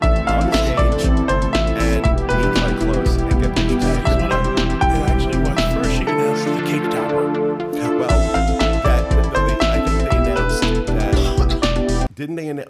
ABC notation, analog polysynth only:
X:1
M:4/4
L:1/16
Q:1/4=119
K:Am
V:1 name="Analog polysynth"
[CEA]2 z [CEA]2 z [CEA]4- [CEA] z2 [CEA]2 z | [B,EG]2 z [B,EG]2 z [B,EG]4- [B,EG] z2 [B,EG]2 z | [CEG]2 z [CEG]2 z [CEG]4- [CEG] z2 [CEA]2 z | [DFA]2 z [DFA]2 z [DFA]4- [DFA] z2 [DFA]2 z |
[CEA]2 z [CEA]2 z [CEA]4- [CEA] z2 [CEA]2 z | [B,EG]2 z [B,EA]2 z [B,EG]4- [B,EG] z2 [B,EG]2 z |]